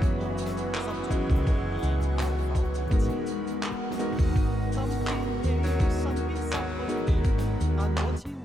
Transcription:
0.00 1.05 F#1 medium
0.00 1.06 E3 medium
0.00 1.06 F#3 medium
0.00 1.06 B3 medium
0.00 1.07 C#4 medium
0.00 1.07 F#4 medium
0.00 2.87 B4 medium
0.00 8.21 F#5 medium
0.00 2.88 E6 medium
0.00 kick loud
0.00 closed hi-hat medium
0.00 cabasa soft
0.21 closed hi-hat medium
0.38 closed hi-hat medium
0.38 cabasa medium
0.57 closed hi-hat medium
0.57 cabasa medium
0.74 1.07 B3 medium
0.74 clap loud
0.74 closed hi-hat medium
0.74 cabasa soft
0.94 closed hi-hat medium
1.09 2.86 E3 medium
1.09 2.87 F#3 medium
1.09 2.12 G#3 medium
1.09 2.87 B3 medium
1.09 2.87 C#4 medium
1.09 2.88 F#4 medium
1.09 kick medium
1.09 closed hi-hat medium
1.09 cabasa medium
1.30 1.43 C#2 medium
1.30 kick loud
1.30 closed hi-hat medium
1.30 cabasa medium
1.46 1.76 F#1 medium
1.46 kick loud
1.46 closed hi-hat medium
1.46 cabasa soft
1.82 2.86 C#2 medium
1.82 closed hi-hat medium
1.82 cabasa medium
2.02 closed hi-hat medium
2.02 cabasa medium
2.19 clap loud
2.19 closed hi-hat medium
2.19 cabasa soft
2.38 closed hi-hat medium
2.55 kick medium
2.55 closed hi-hat medium
2.55 cabasa medium
2.74 closed hi-hat medium
2.74 cabasa medium
2.90 3.07 G#1 medium
2.90 3.95 G#3 medium
2.90 3.95 B3 medium
2.90 3.95 D#4 medium
2.90 3.96 F#4 medium
2.90 8.21 A#4 medium
2.90 3.96 A#4 medium
2.90 kick loud
2.90 closed hi-hat medium
2.90 cabasa soft
3.10 closed hi-hat soft
3.26 closed hi-hat medium
3.26 cabasa medium
3.47 closed hi-hat medium
3.47 cabasa soft
3.63 clap loud
3.63 closed hi-hat medium
3.63 cabasa soft
3.98 5.75 G#3 medium
3.98 5.76 B3 medium
3.98 5.76 D#4 medium
3.98 5.76 F#4 medium
3.98 5.77 A#4 medium
3.98 closed hi-hat medium
3.98 cabasa medium
4.19 4.33 D#2 medium
4.19 kick loud
4.19 closed hi-hat medium
4.19 cabasa medium
4.35 5.39 G#1 medium
4.35 kick loud
4.35 closed hi-hat medium
4.35 cabasa soft
4.72 closed hi-hat medium
4.72 cabasa medium
4.90 closed hi-hat medium
4.90 cabasa medium
5.07 clap loud
5.07 closed hi-hat medium
5.07 cabasa soft
5.43 6.84 D#2 medium
5.43 closed hi-hat medium
5.43 cabasa medium
5.63 6.06 F#3 loud
5.63 closed hi-hat medium
5.63 cabasa soft
5.79 6.84 G#3 medium
5.79 6.84 B3 medium
5.79 6.85 D#4 medium
5.79 6.85 F#4 medium
5.79 6.85 A#4 medium
5.79 kick loud
5.79 closed hi-hat medium
5.79 cabasa soft
5.99 closed hi-hat medium
6.16 closed hi-hat medium
6.16 cabasa medium
6.35 closed hi-hat medium
6.35 cabasa medium
6.52 7.08 F#3 medium
6.52 clap loud
6.52 closed hi-hat medium
6.52 cabasa soft
6.87 8.21 G#3 medium
6.87 8.21 B3 medium
6.87 8.21 D#4 medium
6.87 8.21 F#4 medium
6.87 8.21 A#4 medium
6.87 closed hi-hat medium
6.87 cabasa medium
7.07 7.22 D#2 medium
7.07 kick loud
7.07 closed hi-hat medium
7.07 cabasa medium
7.24 7.55 G#1 medium
7.24 kick loud
7.24 closed hi-hat medium
7.24 cabasa soft
7.60 8.21 D#2 medium
7.60 closed hi-hat medium
7.60 cabasa medium
7.80 closed hi-hat medium
7.80 cabasa soft
7.97 clap loud
7.97 closed hi-hat medium
7.97 cabasa soft

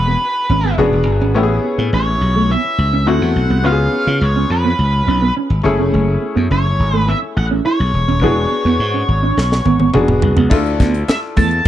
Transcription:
0.00 0.15 E1 medium
0.00 0.74 B3 medium
0.00 0.75 D4 soft
0.00 0.75 F#4 soft
0.00 0.75 G#4 medium
0.00 0.74 B4 medium
0.07 0.18 B3 medium
0.22 muted clean electric guitar stroke soft
0.49 0.72 G#1 medium
0.49 0.61 C#4 medium
0.64 0.75 B3 medium
0.78 0.89 E1 medium
0.78 1.33 B3 medium
0.78 0.90 C#4 medium
0.78 1.35 D4 medium
0.78 1.36 F#4 medium
0.78 1.36 G#4 medium
0.93 1.04 E1 medium
1.07 1.21 G1 medium
1.07 muted clean electric guitar stroke soft
1.21 1.35 G#1 medium
1.21 1.32 C#4 medium
1.34 1.58 A1 medium
1.34 1.47 A3 medium
1.34 3.03 B3 medium
1.34 3.04 C#4 medium
1.34 3.04 E4 medium
1.34 1.43 G4 medium
1.43 3.08 G#4 medium
1.64 muted clean electric guitar stroke soft
1.78 1.90 A2 medium
1.78 1.90 B3 medium
1.93 2.15 A1 medium
1.93 2.04 C#4 medium
1.93 2.52 C#5 medium
2.08 muted clean electric guitar stroke soft
2.21 2.55 B1 medium
2.36 2.47 A3 medium
2.50 2.61 B3 medium
2.50 3.08 E5 medium
2.64 muted clean electric guitar stroke soft
2.78 3.07 C#2 medium
2.93 3.04 C#4 medium
3.06 3.18 D2 medium
3.06 3.64 A3 medium
3.06 3.64 C4 soft
3.06 3.18 D4 medium
3.06 3.65 E4 soft
3.06 3.65 F#4 medium
3.06 3.66 F#5 medium
3.22 3.33 E2 medium
3.22 muted clean electric guitar stroke soft
3.36 3.47 B1 medium
3.50 3.64 C2 medium
3.50 3.61 B3 medium
3.64 3.87 C#2 medium
3.64 5.60 B3 medium
3.64 5.61 C#4 medium
3.64 3.76 C#4 medium
3.64 5.61 F4 medium
3.64 3.72 F#4 soft
3.64 4.24 F5 medium
3.72 5.64 G#4 medium
3.93 muted clean electric guitar stroke soft
4.07 4.18 C#3 medium
4.07 4.18 F4 medium
4.21 4.44 C#2 medium
4.21 4.51 C#5 medium
4.36 4.47 C#4 medium
4.50 4.73 F2 medium
4.50 5.33 B4 medium
4.50 muted clean electric guitar stroke soft
4.65 4.76 B3 medium
4.79 5.01 C#2 medium
4.79 muted clean electric guitar stroke soft
5.07 5.30 B1 medium
5.07 5.19 C#4 medium
5.22 5.33 B3 medium
5.37 5.48 C#4 medium
5.50 5.61 G#1 medium
5.63 5.79 F#1 medium
5.63 7.89 A3 medium
5.63 7.89 C#4 medium
5.63 7.90 E4 medium
5.63 7.90 G#4 medium
5.63 muted clean electric guitar stroke soft
5.79 5.90 F1 medium
5.79 5.90 C#4 medium
5.93 6.16 F#1 medium
5.93 6.04 A3 medium
6.22 muted clean electric guitar stroke soft
6.36 6.48 F#2 medium
6.36 6.47 B3 medium
6.51 6.73 F#1 medium
6.51 6.62 C#4 medium
6.51 6.97 C#5 medium
6.65 muted clean electric guitar stroke soft
6.79 7.13 G#1 medium
6.93 7.05 A3 medium
6.93 7.10 B4 medium
7.08 7.19 B3 medium
7.08 7.16 E5 medium
7.22 muted clean electric guitar stroke soft
7.37 7.59 A1 medium
7.37 7.45 F#5 medium
7.51 7.62 C#4 medium
7.65 7.76 E4 medium
7.65 9.90 C#5 medium
7.79 7.91 B1 medium
7.79 muted clean electric guitar stroke soft
7.94 8.05 E1 medium
8.08 8.19 D#1 medium
8.08 8.19 C#4 medium
8.21 8.45 E1 medium
8.21 9.90 B3 medium
8.21 9.91 D4 soft
8.21 8.34 E4 medium
8.21 9.91 F#4 soft
8.21 9.91 G#4 medium
8.51 muted clean electric guitar stroke soft
8.65 8.76 E2 medium
8.65 8.76 B3 medium
8.79 9.02 G#2 medium
8.94 9.05 C#4 medium
9.08 9.31 G#1 medium
9.08 muted clean electric guitar stroke soft
9.23 9.34 D4 medium
9.37 9.60 B1 medium
9.37 muted clean electric guitar stroke soft
9.37 snare soft
9.52 snare soft
9.65 9.88 G#1 medium
9.65 9.77 B3 medium
9.65 high tom medium
9.80 9.91 B3 medium
9.80 high tom medium
9.94 10.05 E1 medium
9.94 10.51 B3 medium
9.94 10.05 C#4 medium
9.94 10.48 D4 medium
9.94 10.51 F#4 medium
9.94 10.52 G#4 medium
9.94 mid tom medium
10.08 10.20 E1 medium
10.08 mid tom medium
10.22 10.34 C2 medium
10.22 muted clean electric guitar stroke soft
10.22 floor tom medium
10.37 10.48 C#2 medium
10.37 10.48 B3 medium
10.37 floor tom medium
10.50 10.74 D2 loud
10.50 10.63 A3 medium
10.50 11.67 D4 medium
10.50 11.67 E4 medium
10.50 11.67 F4 medium
10.50 11.67 A4 medium
10.50 kick medium
10.50 crash medium
10.66 closed hi-hat soft
10.80 11.03 D2 medium
10.80 10.91 B3 medium
10.80 kick medium
10.80 snare soft
10.80 closed hi-hat medium
10.94 muted clean electric guitar stroke soft
10.94 closed hi-hat soft
11.08 11.17 E5 medium
11.08 snare loud
11.08 closed hi-hat medium
11.08 high conga medium
11.37 11.60 E2 medium
11.37 11.48 A3 medium
11.37 11.67 A5 loud
11.37 kick medium
11.37 open hi-hat medium
11.37 low conga medium
11.51 closed hi-hat soft

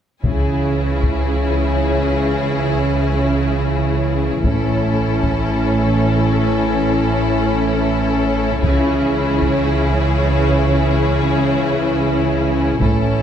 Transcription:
0.24 4.41 C#2 soft
0.24 4.40 C#3 soft
0.24 4.40 E3 soft
0.24 4.40 C#4 soft
0.24 4.40 E4 soft
0.24 4.40 G#4 soft
0.24 taiko soft
1.03 taiko soft
4.44 8.63 A1 soft
4.44 8.63 A2 soft
4.44 8.47 E3 soft
4.44 8.58 C#4 soft
4.44 8.47 C#4 soft
4.44 8.59 E4 soft
4.44 8.59 A4 soft
4.44 taiko soft
5.23 taiko soft
8.61 12.76 C#2 medium
8.61 12.77 C#3 medium
8.61 12.77 E3 medium
8.61 12.77 C#4 medium
8.61 12.78 C#4 medium
8.61 12.76 E4 medium
8.61 12.81 G#4 medium
8.61 taiko soft
9.41 taiko soft
12.80 13.22 A1 medium
12.80 13.22 A2 soft
12.80 13.22 E3 soft
12.80 13.22 C#4 soft
12.80 13.22 E4 soft
12.80 13.22 A4 soft
12.80 taiko medium

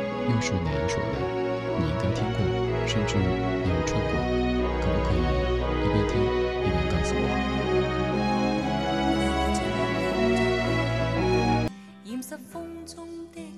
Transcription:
0.00 0.62 B1 soft
0.00 0.12 G#3 soft
0.00 0.12 C#4 soft
0.00 0.66 G#4 soft
0.00 0.11 B4 soft
0.00 0.11 C#5 soft
0.00 0.65 C#5 soft
0.15 0.65 E3 soft
0.15 0.67 B3 soft
0.15 0.67 G#4 soft
0.15 0.66 B4 soft
0.66 3.62 A#1 soft
0.66 1.13 E3 soft
0.66 1.13 E4 soft
0.66 1.13 A#4 soft
0.66 1.16 A#4 soft
0.66 2.15 C#5 medium
0.66 1.14 C#5 soft
1.17 1.67 F#3 soft
1.17 1.68 C#4 soft
1.17 1.67 F#4 soft
1.17 1.66 A#4 soft
1.67 2.18 E3 soft
1.67 2.17 E4 soft
1.67 2.18 E4 soft
1.67 2.16 A#4 soft
1.67 2.18 C#5 soft
2.17 2.68 F#3 soft
2.17 2.68 C#4 soft
2.17 2.68 F#4 soft
2.17 2.66 A#4 soft
2.17 2.68 F#5 soft
2.67 3.14 E3 soft
2.67 3.14 E4 soft
2.67 3.17 G#4 soft
2.67 3.14 A#4 soft
2.67 3.14 C#5 soft
2.67 3.66 E5 medium
3.17 3.66 F#3 soft
3.17 3.66 C#4 soft
3.17 3.66 F#4 soft
3.17 3.66 A#4 soft
3.64 6.63 B1 soft
3.64 4.11 D#3 soft
3.64 4.10 D#4 soft
3.64 4.11 D#4 soft
3.64 4.14 G#4 soft
3.64 4.11 B4 soft
3.64 4.63 D#5 medium
4.12 4.63 F#3 soft
4.12 4.63 B3 soft
4.12 4.63 F#4 soft
4.12 4.63 D#5 soft
4.63 5.14 D#3 soft
4.63 5.13 D#4 soft
4.63 5.14 D#4 soft
4.63 5.14 G#4 soft
4.63 5.14 B4 soft
4.63 5.61 C#5 medium
5.12 5.64 F#3 soft
5.12 5.64 B3 soft
5.12 5.63 F#4 soft
5.12 5.63 F#4 medium
5.12 5.63 D#5 soft
5.62 6.10 D#3 soft
5.62 6.09 D#4 soft
5.62 6.10 D#4 soft
5.62 6.12 G#4 medium
5.62 6.09 B4 soft
5.62 6.63 B4 medium
6.12 6.61 F#3 soft
6.12 6.63 B3 soft
6.12 6.63 F#4 soft
6.12 6.63 F#4 medium
6.12 6.63 D#5 soft
6.62 8.59 C2 soft
6.62 7.09 F#3 soft
6.62 7.09 D#4 soft
6.62 7.09 G#4 soft
6.62 7.63 G#4 soft
6.62 8.10 D#5 medium
7.11 7.63 G#3 soft
7.11 7.63 C4 soft
7.11 7.62 F#4 soft
7.11 7.63 C5 soft
7.62 8.13 F#3 soft
7.62 8.13 D#4 soft
7.62 8.13 F#4 medium
7.62 8.14 G#4 soft
8.12 8.64 G#3 soft
8.12 8.64 C4 soft
8.12 8.63 D#4 medium
8.12 8.63 F#4 soft
8.12 8.64 C5 soft
8.12 8.64 G#5 medium
8.63 9.64 C#2 soft
8.63 9.10 E3 soft
8.63 9.10 C#4 soft
8.63 9.61 E4 medium
8.63 9.10 G#4 soft
8.63 9.64 F#5 medium
9.12 9.63 G#3 soft
9.12 9.64 E4 soft
9.12 9.62 E4 medium
9.12 9.62 C#5 soft
9.63 11.66 A#1 medium
9.63 10.11 E3 medium
9.63 10.11 C#4 soft
9.63 10.11 E4 medium
9.63 10.64 F#4 medium
9.63 10.11 C#5 medium
9.63 11.19 E5 medium
10.14 10.66 F#3 soft
10.14 10.66 A#3 soft
10.14 10.66 F#4 soft
10.14 10.66 A#4 soft
10.66 11.18 E3 medium
10.66 11.19 C#4 soft
10.66 11.18 E4 medium
10.66 11.18 E4 soft
10.66 11.18 C#5 soft
11.18 11.68 F#3 soft
11.18 11.68 A#3 soft
11.18 11.68 D#4 medium
11.18 11.68 F#4 soft
11.18 11.68 A#4 soft
11.18 11.68 G#5 medium

